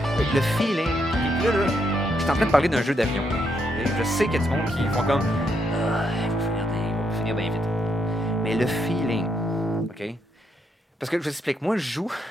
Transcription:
Already playing: A1 A2
0.05 D5, open hi-hat
0.18 D2 D3, kick
0.31 A1 A2 C5
0.57 D5, snare, open hi-hat
0.85 E2 E3 E5, kick
1.13 E1 E2 G5, kick, open hi-hat
1.40 E5, tambourine
1.67 G1 G2, snare, open hi-hat, tambourine
1.94 D5
2.08 E1 E2
2.22 open hi-hat, tambourine
2.35 A1 A2, kick
2.49 E1 E2, tambourine
2.76 snare, open hi-hat, tambourine
3.03 B1 B2, kick, tambourine
3.30 E1 E2 E5, kick, open hi-hat, tambourine
3.46 G5
3.58 A5, tambourine
3.84 G1 G2 G5, snare, open hi-hat, tambourine
3.99 B5
4.11 C6
4.26 E1 E2
4.39 B5, high tom, tambourine
4.52 A1 A2 G5, high tom
4.66 E1 E2 F5, tambourine
4.79 G1 G2, mid tom
4.93 E5, mid tom, tambourine
5.07 D5
5.21 A1 A2, floor tom, tambourine
5.34 E1 E2, floor tom
5.46 A1 A2 E3 A3, kick, floor tom, tambourine, crash

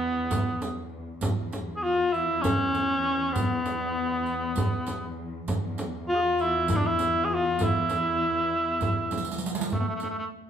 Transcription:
Already playing: E2 B3
0.31 riq, frame drum
0.62 riq, frame drum
1.21 E2, riq, frame drum
1.52 riq, frame drum
1.76 G#4
1.83 F4
2.12 E4, riq
2.42 C#4, riq, frame drum
2.75 riq, frame drum
3.07 C#4
3.32 B3, riq, frame drum
3.66 riq, frame drum
4.26 riq
4.56 riq, frame drum
4.87 riq, frame drum
5.48 E2, riq, frame drum
5.78 riq, frame drum
6.08 F4
6.15 G#4
6.21 F4
6.39 E4, riq
6.67 E4, riq, frame drum
6.76 D4
6.84 E4
6.99 riq, frame drum
7.24 G#4
7.30 F4
7.34 F4
7.59 E4, riq, frame drum
7.63 E4
7.89 riq, frame drum
8.81 riq, frame drum
9.11 riq, frame drum
9.18 riq
9.25 riq
9.32 riq
9.38 riq
9.46 riq
9.55 riq
9.61 riq
9.70 A3, riq, frame drum
9.79 A3 B3
9.87 A3
9.95 A3
10.00 A3, riq, frame drum
10.10 A3
10.18 A3

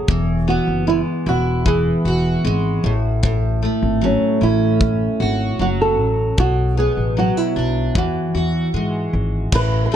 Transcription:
Already playing: F#3 A3 C#4 F#4 G#4
0.08 E1 E3, kick
0.48 B3 F#4
0.67 F#1
0.87 G#3 E4
1.26 E1 E4 F#4
1.66 E3 G#4, kick
2.05 E1 F#4
2.45 G#1 G#3
2.84 A1 A2
3.23 A2, kick
3.63 A3
3.83 G#1
4.01 F#3 C#4
4.41 A1 C#4 E4
4.81 kick
5.20 G#1 F#4
5.59 F#1 F#3 F#4
5.81 A4
5.99 A1
6.38 B1 B2 F#4, kick
6.77 B3 G#4
6.97 A1
7.17 F#3 F#4
7.37 E4
7.56 B1 D4
7.95 E2 E3 F#4, kick
8.34 E2 F#4
8.74 G#2 G#3
9.13 G#1
9.52 A1 A2 B4, kick, crash
9.86 B4
9.92 A3

